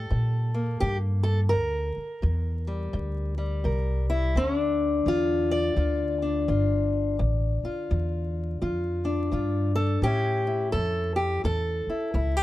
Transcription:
Already playing: G3 A4
0.11 G2 A#2
0.54 A#3
0.80 G2 G4
1.23 A4
1.49 D2 G2 A#4
1.96 muted upright bass stroke
2.22 E2 G2
2.67 G3
2.93 D2 G2
3.38 G3
3.64 C2 G2 A#4
4.10 E4
4.35 D2 D3 C#4
4.57 D4
5.06 D2 E2 F4
5.51 D5
5.76 D2 F4
6.22 D4
6.48 G1 D2 F4
7.19 A1 D2
7.63 F4, muted upright bass stroke
7.91 D2 E2
8.62 D2 F2 F4
9.05 D4
9.32 D2 G2 F4
9.75 A4
10.02 A2 C#4 E4 G4
10.47 E4
10.72 F2 A2 A4
11.16 G4
11.44 E2 A2 A4
11.87 E4, muted upright bass stroke
12.14 C#2 A2 E4
12.37 G4

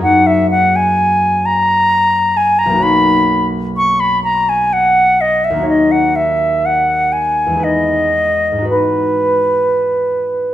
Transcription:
Already playing: F#2 A#3 D#4 G#4 A#4
0.00 C#5 F#5
0.27 E5
0.51 F#5
0.76 G#5
1.46 A#5
2.37 G#5
2.59 A#5
2.66 B1 A#3
2.73 D#4 F#4
2.79 C#5 B5
3.77 C#6
4.00 B5
4.24 A#5
4.49 G#5
4.73 F#5
5.21 D#5
5.44 E5
5.50 D#2 A#3
5.56 D#4 F#4
5.63 C#5
5.69 D#5
5.91 F#5
6.16 E5
6.66 F#5
7.12 G#5
7.47 E2 G#3
7.53 D#4 G#4
7.59 B4
7.64 D#5
8.52 G#2 G#3
8.58 D#4 F#4
8.65 B4
8.70 B4

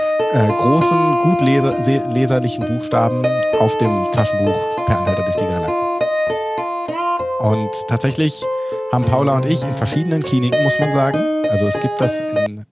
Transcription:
Already playing: F2 D#4 D#5
0.19 A4
0.49 F4
0.78 F2 F4
1.41 D#4
1.71 F2 D#4
2.61 F2 D#4
2.92 C5
3.24 D#5
3.53 F2 A4
3.84 F4
4.17 D#5
4.44 F2 A4
4.77 F4
5.07 D#5
5.35 F2 A4
5.68 F4
6.01 D#5
6.27 F2 A4
6.58 F4
6.88 F4
7.19 F2 C5
7.50 A4
8.10 F2
8.42 C5
8.72 A4
9.02 A#2
9.32 C3
9.62 C#3
9.92 D#3 F#4
10.24 C#5
10.52 D#5
10.82 D#3 G#4
11.14 D#4
11.44 D#5
11.75 D#3 G#4
12.02 D#4
12.36 D#5

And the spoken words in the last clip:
äh, großen, gut leser leserlichen Buchstaben auf dem Taschenbuch Per Anhalter durch die Galaxis. Und tatsächlich haben Paula und ich in verschiedenen Kliniken, muss man sagen, also es gibt das in